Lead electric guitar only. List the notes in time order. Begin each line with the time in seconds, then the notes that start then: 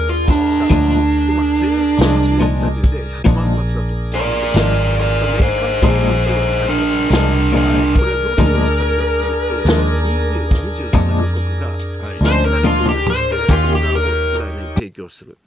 0.09 F4
0.30 D4
0.72 D4
4.14 A#4 D5
4.57 A#4 D5
5.00 A#4 D5
5.42 G#4 C5
5.84 G#4 C5
6.26 G#4 C5
6.69 D4 A#4
7.12 D4 A#4
7.55 D4 A#4
7.99 A#4
12.26 C5
12.45 A#4
12.66 F4
12.89 G4
13.10 C5
13.32 A#4
13.52 F4
13.75 G4
13.95 A#4